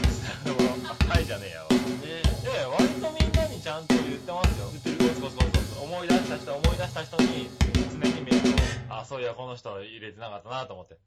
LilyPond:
\new DrumStaff \with { instrumentName = "Drums" } \drummode { \time 4/4 \tempo 4 = 109 <hho bd>8. sn16 <hho sn>8. bd16 <hho bd>4 <hho sn>16 sn8. | <hho bd>4 <hho sn>8. bd16 <hho bd>4 <hho sn>4 | <hho bd>8. sn16 <hho sn>8. bd16 <hho bd>4 <hho sn>16 sn8. | <hho bd>4 <hho sn>8. bd16 <bd sn>8 sn8 sn16 sn16 <cymc bd>8 |
r4 r4 r4 r4 | }